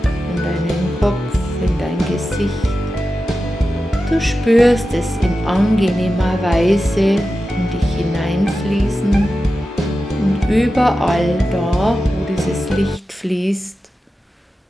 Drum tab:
CC |----------------|----------------|----------------|x---------------|
RD |x-x-x-x-x-x-x-x-|x-x-x-x-x-x-x-x-|x-x-x-x-x-x-x-x-|--x-x-x-x-x-x-x-|
SD |---oo-------o--o|----o-------o---|----o-------o--o|----o-------o--o|
BD |o-----o-o-o-----|o-----o-o-o-----|o-----o-o-o-----|o-----o-o-o-----|

CC |----------------|
RD |x-x-x-x-x-x-x-x-|
SD |----o-------o---|
BD |o-----o-o-o-----|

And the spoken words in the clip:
in deinen Kopf, in dein Gesicht. Du spürst es in angenehmer Weise in dich hineinfließen und überall da, wo dieses Licht fließt,